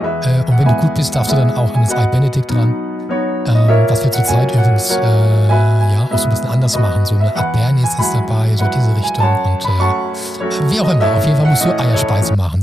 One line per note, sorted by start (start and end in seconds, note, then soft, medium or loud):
0.01 1.84 E2 medium
0.01 0.94 G#4 medium
0.01 0.64 B4 medium
0.01 0.48 E5 medium
0.51 0.67 F#5 medium
0.64 1.25 G#3 soft
0.64 1.25 B3 soft
0.64 1.26 E4 soft
0.64 1.28 B4 medium
0.64 1.28 E5 medium
0.64 1.14 G#5 medium
1.13 1.29 F#5 medium
1.27 1.87 G#3 soft
1.27 1.87 B3 soft
1.27 1.87 E4 soft
1.27 1.86 G#4 soft
1.27 1.86 B4 soft
1.27 1.76 E5 medium
1.75 1.90 G#5 medium
1.88 3.65 B2 medium
1.88 3.06 B4 medium
1.88 3.06 D#5 medium
1.88 3.13 F#5 medium
2.49 3.07 F#3 soft
2.49 3.07 B3 soft
2.49 3.08 D#4 soft
3.09 3.67 F#3 soft
3.09 3.68 B3 soft
3.09 3.67 D#4 soft
3.09 3.66 F#4 medium
3.09 3.52 C#5 medium
3.55 3.70 D#5 medium
3.68 5.46 A#2 medium
3.68 4.56 A#4 medium
3.68 4.56 C#5 medium
3.68 4.15 E5 medium
4.13 4.28 F#5 medium
4.28 4.88 F#3 soft
4.28 4.88 A#3 soft
4.28 4.88 C#4 medium
4.28 4.56 G#5 medium
4.57 4.88 F#5 medium
4.89 5.48 F#3 soft
4.89 5.48 A#3 soft
4.89 5.49 C#4 medium
4.89 5.46 A#4 medium
4.89 5.47 C#5 medium
4.89 5.52 F#5 medium
5.49 6.71 B2 medium
5.49 6.11 B4 medium
5.49 6.10 E5 medium
5.49 5.78 G#5 medium
5.80 6.09 G#5 medium
6.11 6.72 G#3 soft
6.11 6.73 B3 soft
6.11 6.73 E4 soft
6.11 6.71 G#4 medium
6.11 6.71 B4 medium
6.11 6.76 E5 medium
6.73 7.35 B2 medium
6.73 7.33 F#4 medium
6.73 7.34 B4 medium
6.73 7.23 D#5 medium
7.20 7.37 E5 medium
7.35 9.16 E2 medium
7.35 8.27 B4 medium
7.35 7.85 F#5 medium
7.84 7.99 G#5 medium
7.99 8.59 F#3 soft
7.99 8.59 G#3 soft
7.99 8.59 E4 soft
7.99 8.58 F#5 medium
7.99 8.88 G#5 medium
7.99 8.42 B5 medium
8.59 9.19 F#3 soft
8.59 9.19 G#3 soft
8.59 9.19 E4 soft
8.59 9.17 B4 medium
8.59 9.07 F#5 medium
9.03 9.19 G#5 medium
9.20 10.97 F#2 medium
9.20 10.08 C#5 medium
9.20 9.80 F#5 medium
9.20 9.67 A5 medium
9.64 9.81 B5 medium
9.79 10.38 F#3 soft
9.79 10.39 A3 soft
9.79 10.39 C#4 medium
9.79 10.68 F#5 medium
9.79 10.68 A5 medium
9.79 10.23 C#6 loud
10.40 10.99 F#3 soft
10.40 11.00 A3 soft
10.40 11.00 C#4 medium
10.40 10.98 F#4 medium
10.40 10.98 A4 medium
10.40 10.87 C#5 medium
10.84 11.01 D#5 medium
11.00 12.35 A2 medium
11.00 11.88 A4 medium
11.00 11.89 C#5 medium
11.00 11.48 E5 loud
11.45 11.61 F#5 medium
11.61 12.20 E3 medium
11.61 12.20 A3 soft
11.61 12.20 C#4 medium
11.61 11.92 D#5 medium
11.93 12.35 E4 medium
11.93 12.35 A4 medium
11.93 12.35 C#5 medium
12.22 12.35 E3 medium
12.22 12.35 A3 soft
12.22 12.35 C#4 medium